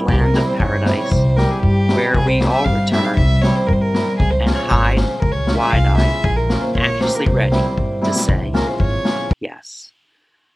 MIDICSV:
0, 0, Header, 1, 5, 480
1, 0, Start_track
1, 0, Tempo, 512821
1, 70, Time_signature, 2, 2, 24, 8
1, 8736, End_track
2, 0, Start_track
2, 0, Title_t, "Violin"
2, 0, Program_c, 0, 40
2, 87, Note_on_c, 0, 67, 83
2, 191, Note_off_c, 0, 67, 0
2, 210, Note_on_c, 0, 70, 78
2, 425, Note_off_c, 0, 70, 0
2, 444, Note_on_c, 0, 72, 79
2, 550, Note_off_c, 0, 72, 0
2, 562, Note_on_c, 0, 73, 75
2, 802, Note_on_c, 0, 72, 75
2, 816, Note_off_c, 0, 73, 0
2, 918, Note_off_c, 0, 72, 0
2, 928, Note_on_c, 0, 73, 84
2, 1035, Note_on_c, 0, 72, 89
2, 1049, Note_off_c, 0, 73, 0
2, 1279, Note_on_c, 0, 70, 86
2, 1293, Note_off_c, 0, 72, 0
2, 1365, Note_off_c, 0, 70, 0
2, 1365, Note_on_c, 0, 70, 61
2, 1409, Note_on_c, 0, 68, 67
2, 1423, Note_off_c, 0, 70, 0
2, 1518, Note_off_c, 0, 68, 0
2, 1524, Note_on_c, 0, 67, 82
2, 1968, Note_off_c, 0, 67, 0
2, 2002, Note_on_c, 0, 68, 94
2, 2122, Note_on_c, 0, 72, 84
2, 2136, Note_off_c, 0, 68, 0
2, 2356, Note_off_c, 0, 72, 0
2, 2362, Note_on_c, 0, 76, 85
2, 2476, Note_on_c, 0, 77, 84
2, 2490, Note_off_c, 0, 76, 0
2, 2718, Note_off_c, 0, 77, 0
2, 2729, Note_on_c, 0, 76, 91
2, 2851, Note_on_c, 0, 77, 85
2, 2865, Note_off_c, 0, 76, 0
2, 2962, Note_off_c, 0, 77, 0
2, 2967, Note_on_c, 0, 76, 95
2, 3201, Note_on_c, 0, 73, 83
2, 3215, Note_off_c, 0, 76, 0
2, 3329, Note_on_c, 0, 72, 84
2, 3343, Note_off_c, 0, 73, 0
2, 3434, Note_on_c, 0, 70, 80
2, 3448, Note_off_c, 0, 72, 0
2, 3493, Note_on_c, 0, 72, 74
2, 3507, Note_off_c, 0, 70, 0
2, 3572, Note_on_c, 0, 70, 81
2, 3586, Note_off_c, 0, 72, 0
2, 3907, Note_off_c, 0, 70, 0
2, 3913, Note_on_c, 0, 68, 91
2, 4029, Note_on_c, 0, 72, 78
2, 4043, Note_off_c, 0, 68, 0
2, 4249, Note_off_c, 0, 72, 0
2, 4255, Note_on_c, 0, 73, 76
2, 4370, Note_off_c, 0, 73, 0
2, 4376, Note_on_c, 0, 73, 70
2, 4617, Note_on_c, 0, 72, 70
2, 4631, Note_off_c, 0, 73, 0
2, 4866, Note_on_c, 0, 70, 83
2, 4880, Note_off_c, 0, 72, 0
2, 4979, Note_on_c, 0, 73, 79
2, 4993, Note_off_c, 0, 70, 0
2, 5212, Note_off_c, 0, 73, 0
2, 5218, Note_on_c, 0, 76, 81
2, 5341, Note_on_c, 0, 77, 89
2, 5356, Note_off_c, 0, 76, 0
2, 5591, Note_off_c, 0, 77, 0
2, 5596, Note_on_c, 0, 76, 91
2, 5840, Note_on_c, 0, 68, 96
2, 5854, Note_off_c, 0, 76, 0
2, 5956, Note_on_c, 0, 70, 78
2, 5970, Note_off_c, 0, 68, 0
2, 6194, Note_on_c, 0, 72, 67
2, 6208, Note_off_c, 0, 70, 0
2, 6316, Note_off_c, 0, 72, 0
2, 6334, Note_on_c, 0, 73, 89
2, 6561, Note_on_c, 0, 72, 79
2, 6575, Note_off_c, 0, 73, 0
2, 6695, Note_on_c, 0, 70, 77
2, 6709, Note_off_c, 0, 72, 0
2, 6801, Note_off_c, 0, 70, 0
2, 6806, Note_on_c, 0, 72, 72
2, 7482, Note_off_c, 0, 72, 0
2, 7993, Note_on_c, 0, 70, 68
2, 8121, Note_on_c, 0, 72, 75
2, 8135, Note_off_c, 0, 70, 0
2, 8236, Note_off_c, 0, 72, 0
2, 8250, Note_on_c, 0, 73, 77
2, 8686, Note_off_c, 0, 73, 0
2, 8736, End_track
3, 0, Start_track
3, 0, Title_t, "Hammered dulcimer"
3, 0, Program_c, 1, 15
3, 0, Note_on_c, 1, 55, 65
3, 117, Note_off_c, 1, 55, 0
3, 325, Note_on_c, 1, 55, 68
3, 330, Note_on_c, 1, 60, 60
3, 333, Note_on_c, 1, 64, 66
3, 441, Note_off_c, 1, 60, 0
3, 441, Note_off_c, 1, 64, 0
3, 803, Note_off_c, 1, 55, 0
3, 807, Note_on_c, 1, 60, 54
3, 813, Note_on_c, 1, 64, 59
3, 814, Note_on_c, 1, 55, 55
3, 921, Note_off_c, 1, 60, 0
3, 924, Note_off_c, 1, 64, 0
3, 1283, Note_off_c, 1, 55, 0
3, 1292, Note_on_c, 1, 55, 68
3, 1294, Note_on_c, 1, 60, 61
3, 1295, Note_on_c, 1, 67, 81
3, 1405, Note_off_c, 1, 60, 0
3, 1405, Note_off_c, 1, 67, 0
3, 1764, Note_off_c, 1, 55, 0
3, 1775, Note_on_c, 1, 55, 62
3, 1777, Note_on_c, 1, 64, 60
3, 1780, Note_on_c, 1, 60, 52
3, 1887, Note_off_c, 1, 64, 0
3, 1889, Note_off_c, 1, 60, 0
3, 2239, Note_off_c, 1, 55, 0
3, 2249, Note_on_c, 1, 55, 66
3, 2251, Note_on_c, 1, 60, 67
3, 2255, Note_on_c, 1, 67, 74
3, 2365, Note_off_c, 1, 60, 0
3, 2366, Note_off_c, 1, 67, 0
3, 2731, Note_off_c, 1, 55, 0
3, 2739, Note_on_c, 1, 55, 57
3, 2742, Note_on_c, 1, 60, 47
3, 2745, Note_on_c, 1, 64, 61
3, 2851, Note_off_c, 1, 60, 0
3, 2851, Note_off_c, 1, 64, 0
3, 3211, Note_off_c, 1, 55, 0
3, 3217, Note_on_c, 1, 60, 65
3, 3222, Note_on_c, 1, 55, 71
3, 3223, Note_on_c, 1, 64, 77
3, 3329, Note_off_c, 1, 60, 0
3, 3332, Note_off_c, 1, 64, 0
3, 3692, Note_off_c, 1, 55, 0
3, 3697, Note_on_c, 1, 60, 51
3, 3701, Note_on_c, 1, 64, 58
3, 3703, Note_on_c, 1, 55, 49
3, 3809, Note_off_c, 1, 60, 0
3, 3811, Note_off_c, 1, 64, 0
3, 3967, Note_off_c, 1, 55, 0
3, 4179, Note_on_c, 1, 56, 65
3, 4185, Note_on_c, 1, 61, 62
3, 4189, Note_on_c, 1, 65, 72
3, 4293, Note_off_c, 1, 61, 0
3, 4295, Note_off_c, 1, 65, 0
3, 4636, Note_off_c, 1, 56, 0
3, 4647, Note_on_c, 1, 56, 54
3, 4651, Note_on_c, 1, 65, 50
3, 4654, Note_on_c, 1, 61, 48
3, 4766, Note_off_c, 1, 65, 0
3, 4767, Note_off_c, 1, 61, 0
3, 5119, Note_off_c, 1, 56, 0
3, 5126, Note_on_c, 1, 65, 69
3, 5130, Note_on_c, 1, 56, 66
3, 5132, Note_on_c, 1, 61, 65
3, 5243, Note_off_c, 1, 65, 0
3, 5246, Note_off_c, 1, 61, 0
3, 5597, Note_off_c, 1, 56, 0
3, 5606, Note_on_c, 1, 56, 57
3, 5608, Note_on_c, 1, 61, 49
3, 5608, Note_on_c, 1, 64, 59
3, 5723, Note_off_c, 1, 64, 0
3, 5724, Note_off_c, 1, 61, 0
3, 5886, Note_off_c, 1, 56, 0
3, 6095, Note_on_c, 1, 58, 69
3, 6096, Note_on_c, 1, 61, 65
3, 6101, Note_on_c, 1, 65, 75
3, 6207, Note_off_c, 1, 61, 0
3, 6208, Note_off_c, 1, 58, 0
3, 6209, Note_off_c, 1, 65, 0
3, 6568, Note_on_c, 1, 61, 50
3, 6568, Note_on_c, 1, 67, 63
3, 6573, Note_on_c, 1, 58, 57
3, 6683, Note_off_c, 1, 61, 0
3, 6683, Note_off_c, 1, 67, 0
3, 6685, Note_off_c, 1, 58, 0
3, 7034, Note_on_c, 1, 55, 67
3, 7035, Note_on_c, 1, 60, 64
3, 7037, Note_on_c, 1, 64, 75
3, 7156, Note_off_c, 1, 60, 0
3, 7156, Note_off_c, 1, 64, 0
3, 7491, Note_off_c, 1, 55, 0
3, 7502, Note_on_c, 1, 55, 68
3, 7509, Note_on_c, 1, 60, 63
3, 7509, Note_on_c, 1, 64, 75
3, 7632, Note_off_c, 1, 60, 0
3, 7632, Note_off_c, 1, 64, 0
3, 7801, Note_off_c, 1, 55, 0
3, 7992, Note_on_c, 1, 56, 71
3, 7992, Note_on_c, 1, 61, 59
3, 7997, Note_on_c, 1, 65, 74
3, 8112, Note_off_c, 1, 61, 0
3, 8115, Note_off_c, 1, 65, 0
3, 8458, Note_off_c, 1, 56, 0
3, 8468, Note_on_c, 1, 56, 52
3, 8471, Note_on_c, 1, 61, 46
3, 8475, Note_on_c, 1, 65, 61
3, 8590, Note_off_c, 1, 61, 0
3, 8592, Note_off_c, 1, 65, 0
3, 8736, Note_off_c, 1, 56, 0
3, 8736, End_track
4, 0, Start_track
4, 0, Title_t, "Upright bass"
4, 0, Program_c, 2, 32
4, 80, Note_on_c, 2, 36, 69
4, 367, Note_off_c, 2, 36, 0
4, 560, Note_on_c, 2, 43, 82
4, 847, Note_off_c, 2, 43, 0
4, 1047, Note_on_c, 2, 36, 80
4, 1332, Note_off_c, 2, 36, 0
4, 1530, Note_on_c, 2, 43, 82
4, 1815, Note_off_c, 2, 43, 0
4, 2005, Note_on_c, 2, 36, 76
4, 2292, Note_off_c, 2, 36, 0
4, 2489, Note_on_c, 2, 43, 83
4, 2774, Note_off_c, 2, 43, 0
4, 2974, Note_on_c, 2, 36, 80
4, 3258, Note_off_c, 2, 36, 0
4, 3454, Note_on_c, 2, 43, 80
4, 3738, Note_off_c, 2, 43, 0
4, 3930, Note_on_c, 2, 37, 78
4, 4215, Note_off_c, 2, 37, 0
4, 4413, Note_on_c, 2, 32, 84
4, 4697, Note_off_c, 2, 32, 0
4, 4888, Note_on_c, 2, 37, 77
4, 5173, Note_off_c, 2, 37, 0
4, 5363, Note_on_c, 2, 36, 84
4, 5650, Note_off_c, 2, 36, 0
4, 5843, Note_on_c, 2, 34, 88
4, 6129, Note_off_c, 2, 34, 0
4, 6324, Note_on_c, 2, 34, 76
4, 6609, Note_off_c, 2, 34, 0
4, 6803, Note_on_c, 2, 36, 78
4, 7088, Note_off_c, 2, 36, 0
4, 7279, Note_on_c, 2, 43, 66
4, 7565, Note_off_c, 2, 43, 0
4, 7758, Note_on_c, 2, 37, 80
4, 8043, Note_off_c, 2, 37, 0
4, 8237, Note_on_c, 2, 32, 75
4, 8379, Note_off_c, 2, 32, 0
4, 8736, End_track
5, 0, Start_track
5, 0, Title_t, "Drums"
5, 79, Note_on_c, 9, 36, 78
5, 172, Note_off_c, 9, 36, 0
5, 317, Note_on_c, 9, 38, 76
5, 411, Note_off_c, 9, 38, 0
5, 561, Note_on_c, 9, 36, 62
5, 655, Note_off_c, 9, 36, 0
5, 805, Note_on_c, 9, 38, 75
5, 898, Note_off_c, 9, 38, 0
5, 1044, Note_on_c, 9, 36, 74
5, 1138, Note_off_c, 9, 36, 0
5, 1290, Note_on_c, 9, 38, 63
5, 1384, Note_off_c, 9, 38, 0
5, 1527, Note_on_c, 9, 36, 50
5, 1620, Note_off_c, 9, 36, 0
5, 1767, Note_on_c, 9, 38, 76
5, 1860, Note_off_c, 9, 38, 0
5, 2007, Note_on_c, 9, 36, 83
5, 2101, Note_off_c, 9, 36, 0
5, 2251, Note_on_c, 9, 38, 75
5, 2345, Note_off_c, 9, 38, 0
5, 2489, Note_on_c, 9, 36, 55
5, 2582, Note_off_c, 9, 36, 0
5, 2732, Note_on_c, 9, 38, 79
5, 2825, Note_off_c, 9, 38, 0
5, 2969, Note_on_c, 9, 36, 81
5, 3062, Note_off_c, 9, 36, 0
5, 3212, Note_on_c, 9, 38, 81
5, 3306, Note_off_c, 9, 38, 0
5, 3450, Note_on_c, 9, 36, 56
5, 3544, Note_off_c, 9, 36, 0
5, 3691, Note_on_c, 9, 38, 78
5, 3785, Note_off_c, 9, 38, 0
5, 3930, Note_on_c, 9, 36, 81
5, 4024, Note_off_c, 9, 36, 0
5, 4178, Note_on_c, 9, 38, 79
5, 4271, Note_off_c, 9, 38, 0
5, 4410, Note_on_c, 9, 36, 57
5, 4504, Note_off_c, 9, 36, 0
5, 4650, Note_on_c, 9, 38, 81
5, 4743, Note_off_c, 9, 38, 0
5, 4888, Note_on_c, 9, 36, 76
5, 4982, Note_off_c, 9, 36, 0
5, 5122, Note_on_c, 9, 38, 69
5, 5215, Note_off_c, 9, 38, 0
5, 5244, Note_on_c, 9, 38, 25
5, 5338, Note_off_c, 9, 38, 0
5, 5363, Note_on_c, 9, 36, 51
5, 5456, Note_off_c, 9, 36, 0
5, 5595, Note_on_c, 9, 38, 87
5, 5689, Note_off_c, 9, 38, 0
5, 5841, Note_on_c, 9, 36, 86
5, 5935, Note_off_c, 9, 36, 0
5, 6081, Note_on_c, 9, 38, 79
5, 6175, Note_off_c, 9, 38, 0
5, 6320, Note_on_c, 9, 36, 52
5, 6413, Note_off_c, 9, 36, 0
5, 6558, Note_on_c, 9, 38, 73
5, 6652, Note_off_c, 9, 38, 0
5, 6799, Note_on_c, 9, 36, 91
5, 6893, Note_off_c, 9, 36, 0
5, 7040, Note_on_c, 9, 38, 68
5, 7134, Note_off_c, 9, 38, 0
5, 7278, Note_on_c, 9, 36, 56
5, 7371, Note_off_c, 9, 36, 0
5, 7519, Note_on_c, 9, 38, 45
5, 7612, Note_off_c, 9, 38, 0
5, 7636, Note_on_c, 9, 38, 68
5, 7730, Note_off_c, 9, 38, 0
5, 7757, Note_on_c, 9, 36, 93
5, 7851, Note_off_c, 9, 36, 0
5, 8000, Note_on_c, 9, 38, 88
5, 8093, Note_off_c, 9, 38, 0
5, 8236, Note_on_c, 9, 36, 62
5, 8329, Note_off_c, 9, 36, 0
5, 8471, Note_on_c, 9, 38, 77
5, 8565, Note_off_c, 9, 38, 0
5, 8736, End_track
0, 0, End_of_file